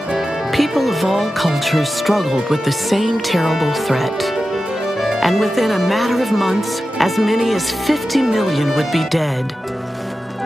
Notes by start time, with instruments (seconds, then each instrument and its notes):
0.01 steel-string acoustic guitar D3 A3 D4 F4
0.09 steel-string acoustic guitar D2 D3 F3 D4 E4 A4, fiddle G4, accordion G4
0.24 steel-string acoustic guitar D3 D4 E4 A4, fiddle A4, accordion A4
0.32 steel-string acoustic guitar D3 D4 E4 A4
0.40 fiddle G4, accordion G4
0.47 steel-string acoustic guitar D3 D4 E4 A4
0.55 steel-string acoustic guitar D2 D3 F3 D4 E4 A4, fiddle A4, accordion A4
0.71 steel-string acoustic guitar D3 D4 E4 A4, accordion A#4, fiddle A#4
0.78 steel-string acoustic guitar D3 D4 E4 A4
0.86 accordion A4, fiddle A4
0.93 steel-string acoustic guitar D3 D4 E4 A4
1.00 steel-string acoustic guitar D2 D3 F3 D4 E4 A4, accordion C5, fiddle C5
1.14 steel-string acoustic guitar D3 D4 E4 A4, accordion D5
1.19 steel-string acoustic guitar A4, fiddle D5
1.24 steel-string acoustic guitar D3 D4 E4
1.33 accordion D5, fiddle D5
1.38 steel-string acoustic guitar D3 D4 E4 A4
1.46 steel-string acoustic guitar D2 D3 F3 D4 E4 A4, accordion F5, fiddle F5
1.61 steel-string acoustic guitar D3 D4 E4 A4, accordion E5, fiddle E5
1.69 steel-string acoustic guitar D3 D4 E4 A4
1.78 fiddle D5, accordion D5
1.85 steel-string acoustic guitar D3 D4 E4 A4
1.92 steel-string acoustic guitar A#3 D4 F4 A#4, fiddle D5, accordion D5
2.07 steel-string acoustic guitar A#3 D4 F4 A#4
2.15 steel-string acoustic guitar D4 F4 A#4
2.24 fiddle C5, accordion C5
2.30 steel-string acoustic guitar D4 F4 A#4
2.38 steel-string acoustic guitar A#3 D4 F4 A#4, fiddle A#4, accordion A#4
2.52 steel-string acoustic guitar A#3 D4 F4 A#4, accordion A4, fiddle A4
2.60 steel-string acoustic guitar D4 F4 A#4
2.69 fiddle A4
2.75 steel-string acoustic guitar D4 F4 A#4
2.82 steel-string acoustic guitar A#3 D4 F4 A#4, accordion A#4, fiddle A#4
2.97 steel-string acoustic guitar A#3 D4 F4 A#4, accordion A#4, fiddle A#4
3.05 steel-string acoustic guitar D4 F4 A#4
3.13 accordion A#4, fiddle A#4
3.21 steel-string acoustic guitar D4 F4 A#4
3.28 steel-string acoustic guitar A#3 D4 F4 A#4, accordion A4, fiddle A4
3.43 steel-string acoustic guitar A#3 D4 F4 A#4
3.51 steel-string acoustic guitar D4 F4 A#4
3.66 steel-string acoustic guitar D4 F4 A#4
3.74 steel-string acoustic guitar G3 A#3 D4 G4, accordion G4, fiddle G4
3.87 steel-string acoustic guitar G3, accordion G4
3.91 steel-string acoustic guitar A#3 D4 G4, accordion A4, fiddle A4
3.97 steel-string acoustic guitar A#3 D4 G4
4.07 fiddle G4, accordion G4
4.12 steel-string acoustic guitar A#3 D4 G4
4.20 steel-string acoustic guitar G3 A#3 D4 G4, fiddle A4, accordion A4
4.36 steel-string acoustic guitar G3 A#3 D4 G4, accordion A#4, fiddle A#4
4.42 steel-string acoustic guitar A#3 D4 G4
4.50 accordion A4, fiddle A4
4.57 steel-string acoustic guitar A#3 D4 G4
4.66 steel-string acoustic guitar G3 A#3 D4 G4, accordion C5, fiddle C5
4.77 steel-string acoustic guitar G3, accordion D5, fiddle E5
4.82 steel-string acoustic guitar A#3 D4 G4, fiddle D5
4.88 steel-string acoustic guitar A#3 D4 G4
4.96 accordion D5, fiddle D5
5.03 steel-string acoustic guitar A#3 D4 G4
5.12 steel-string acoustic guitar G3 A#3 D4 G4, fiddle F5, accordion F5
5.26 steel-string acoustic guitar G3 A#3 D4 G4, accordion E5, fiddle E5
5.34 steel-string acoustic guitar A#3 D4 G4
5.41 accordion D5, fiddle D5
5.48 steel-string acoustic guitar A#3 D4 G4
5.57 steel-string acoustic guitar A2 A3 C4 E4 A4, accordion D5, fiddle D5
5.72 steel-string acoustic guitar A3 C4 E4 A4
5.80 steel-string acoustic guitar C4 E4 A4
5.87 accordion C5, fiddle C5
5.96 steel-string acoustic guitar C4 E4 A4
6.03 steel-string acoustic guitar A2 A3 C4 E4 A4, fiddle A#4, accordion A#4
6.18 steel-string acoustic guitar A3 C4 E4 A4, accordion A4, fiddle A4
6.25 steel-string acoustic guitar C4 E4 A4
6.34 accordion A4, fiddle A4
6.41 steel-string acoustic guitar C4 E4 A4
6.48 steel-string acoustic guitar A2 A3 C4 E4 A4, accordion A#4, fiddle A#4
6.63 steel-string acoustic guitar A3 C4 E4 A4, accordion A#4, fiddle A#4
6.70 steel-string acoustic guitar C4 E4 A4
6.78 accordion A#4, fiddle A#4
6.85 steel-string acoustic guitar C4 E4 A4
6.93 steel-string acoustic guitar A2 A3 C4 E4 A4, accordion A4, fiddle A4
7.05 accordion A4 A#4
7.09 steel-string acoustic guitar A3 C4 E4 A4
7.16 steel-string acoustic guitar C4 E4 A4, accordion G4
7.24 accordion A4
7.31 steel-string acoustic guitar C4 E4 A4
7.39 steel-string acoustic guitar A2 A3 C4 E4 A4, accordion G4, fiddle G4
7.53 steel-string acoustic guitar A3 C4, accordion A4, fiddle A4
7.57 steel-string acoustic guitar E4 A4
7.63 steel-string acoustic guitar C4 E4 A4
7.71 accordion G4, fiddle G4
7.78 steel-string acoustic guitar C4 E4 A4
7.85 steel-string acoustic guitar A2 A3 C4 E4 A4, accordion A4, fiddle A4
8.00 steel-string acoustic guitar A3 C4, accordion A#4, fiddle A#4
8.04 steel-string acoustic guitar E4 A4
8.09 steel-string acoustic guitar C4 E4 A4
8.15 accordion A4, fiddle A4
8.23 steel-string acoustic guitar C4 E4 A4
8.30 steel-string acoustic guitar A2 A3 C4 E4 A4, accordion C5, fiddle C5
8.46 steel-string acoustic guitar A3 C4 E4 A4, fiddle D5
8.54 steel-string acoustic guitar C4 E4 A4
8.61 accordion D5, fiddle D5
8.69 steel-string acoustic guitar C4 E4 A4
8.77 steel-string acoustic guitar A2 A3 C4 E4 A4, accordion F5, fiddle F5
8.91 steel-string acoustic guitar A3 C4 E4, accordion E5, fiddle E5
8.96 steel-string acoustic guitar A4
9.00 steel-string acoustic guitar C4 E4 A4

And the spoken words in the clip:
People of all cultures struggled with the same terrible threat. And within a matter of months, as many as 50 million would be dead.